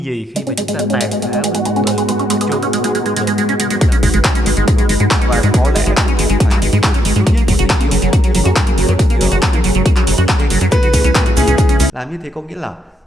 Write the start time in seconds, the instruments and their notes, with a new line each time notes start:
0.36 analog synth pad G#2 G#3 B3 F#4, acid bass G#3, closed hi-hat
0.47 acid bass C#4, closed hi-hat
0.57 acid bass G#3, closed hi-hat
0.68 acid bass G#3, closed hi-hat
0.79 acid bass G#3, closed hi-hat
0.90 acid bass C#4, closed hi-hat
1.01 acid bass G#3, closed hi-hat
1.11 acid bass G#3, closed hi-hat
1.22 acid bass G#3, closed hi-hat
1.33 acid bass G#3, closed hi-hat
1.44 acid bass G#3, closed hi-hat
1.55 acid bass G#3, closed hi-hat
1.65 acid bass G#3, closed hi-hat
1.76 acid bass C#4, closed hi-hat
1.87 acid bass G#3, closed hi-hat
1.98 acid bass G#3, closed hi-hat
2.09 acid bass G#3, closed hi-hat
2.19 acid bass C#4, closed hi-hat
2.30 acid bass G#3, closed hi-hat
2.41 acid bass G#3, closed hi-hat
2.52 acid bass G#3, closed hi-hat
2.62 acid bass C#4, closed hi-hat
2.73 acid bass G#3, closed hi-hat
2.84 acid bass G#3, closed hi-hat
2.95 acid bass G#3, closed hi-hat
3.06 acid bass G#3, closed hi-hat
3.16 acid bass G#3, closed hi-hat
3.27 acid bass G#3, closed hi-hat
3.38 acid bass G#3, closed hi-hat
3.49 acid bass C#4, closed hi-hat
3.60 acid bass G#3, closed hi-hat
3.70 acid bass G#3, closed hi-hat
3.81 analog synth pad G#3 D#4 F#4 B4, acid bass G#3, kick, closed hi-hat
3.92 acid bass C#4, closed hi-hat
4.03 analog synth bass G#1, acid bass G#3, kick, open hi-hat
4.14 analog synth bass G#1, acid bass G#3, closed hi-hat
4.24 acid bass G#3, kick, clap, closed hi-hat
4.35 acid bass C#4, closed hi-hat
4.46 analog synth bass G#1, acid bass G#3, open hi-hat
4.57 analog synth bass G#1, acid bass G#3, closed hi-hat
4.68 acid bass G#3, kick, closed hi-hat
4.78 acid bass G#3, closed hi-hat
4.89 analog synth bass G#1, acid bass G#3, open hi-hat
5.00 analog synth bass G#2, acid bass G#3, closed hi-hat
5.11 acid bass G#3, kick, clap, closed hi-hat
5.22 acid bass C#4, closed hi-hat
5.32 analog synth bass G#1, acid bass G#3, open hi-hat
5.43 analog synth bass G#2, acid bass G#3, closed hi-hat
5.54 acid bass G#3, kick, closed hi-hat
5.65 acid bass C#4, closed hi-hat
5.76 analog synth bass G#1, acid bass G#3, open hi-hat
5.86 analog synth bass G#1, acid bass G#3, closed hi-hat
5.97 acid bass G#3, kick, clap, closed hi-hat
6.08 acid bass C#4, closed hi-hat
6.19 analog synth bass G#1, acid bass G#3, open hi-hat
6.29 analog synth bass G#1, acid bass G#3, closed hi-hat
6.40 acid bass G#3, kick, closed hi-hat
6.51 acid bass G#3, clap, closed hi-hat
6.62 analog synth bass G#1, acid bass G#3, open hi-hat
6.73 analog synth bass G#2, acid bass G#3, closed hi-hat
6.83 acid bass G#3, kick, clap, closed hi-hat
6.94 acid bass C#4, closed hi-hat
7.05 analog synth bass G#1, acid bass G#3, open hi-hat
7.16 analog synth bass G#2, acid bass G#3, closed hi-hat
7.27 analog synth pad F#3 C#4 G#4 A#4, acid bass F#3, kick, closed hi-hat
7.37 acid bass A#3, closed hi-hat
7.48 analog synth bass F#1, acid bass F#3, kick, open hi-hat
7.59 analog synth bass F#1, acid bass F#4, closed hi-hat
7.70 acid bass F#3, kick, clap, closed hi-hat
7.81 acid bass A#3, closed hi-hat
7.91 analog synth bass F#1, acid bass F#3, open hi-hat
8.02 analog synth bass F#1, acid bass F#3, closed hi-hat
8.13 acid bass F#4, kick, closed hi-hat
8.24 acid bass F#3, closed hi-hat
8.34 analog synth bass F#1, acid bass F#3, open hi-hat
8.45 analog synth bass F#2, acid bass F#4, closed hi-hat
8.56 acid bass F#3, kick, clap, closed hi-hat
8.67 acid bass A#3, closed hi-hat
8.78 analog synth bass F#1, acid bass F#3, open hi-hat
8.89 analog synth bass F#2, acid bass F#3, closed hi-hat
8.99 acid bass F#3, kick, closed hi-hat
9.10 acid bass A#3, closed hi-hat
9.21 analog synth bass F#1, acid bass F#3, open hi-hat
9.32 analog synth bass F#1, acid bass F#4, closed hi-hat
9.42 acid bass F#3, kick, clap, closed hi-hat
9.53 acid bass A#3, closed hi-hat
9.64 analog synth bass F#1, acid bass F#3, open hi-hat
9.75 analog synth bass F#1, acid bass F#3, closed hi-hat
9.86 acid bass F#4, kick, closed hi-hat
9.96 acid bass F#3, clap, closed hi-hat
10.07 analog synth bass F#1, acid bass F#3, open hi-hat
10.18 analog synth bass F#2, acid bass F#4, closed hi-hat
10.29 acid bass F#3, kick, clap, closed hi-hat
10.40 acid bass A#3, closed hi-hat
10.50 analog synth bass F#1, acid bass F#3, open hi-hat
10.61 analog synth bass F#2, acid bass F#3, closed hi-hat
10.72 analog synth pad C#3 G#3 B3 E4, acid bass C#4, grand piano B4, kick, closed hi-hat, shaker
10.83 acid bass F#4, closed hi-hat
10.93 analog synth bass C#2, acid bass C#4, kick, open hi-hat, shaker
11.04 analog synth bass C#2, acid bass C#4, closed hi-hat, shaker
11.15 acid bass C#4, kick, clap, closed hi-hat, shaker
11.26 acid bass F#4, closed hi-hat
11.37 analog synth bass C#2, acid bass C#4, grand piano G#4, open hi-hat, shaker
11.47 analog synth bass C#2, acid bass C#4, closed hi-hat, shaker
11.58 acid bass C#4, kick, closed hi-hat, shaker
11.69 acid bass C#4, closed hi-hat
11.80 analog synth bass C#2, acid bass C#4, open hi-hat, shaker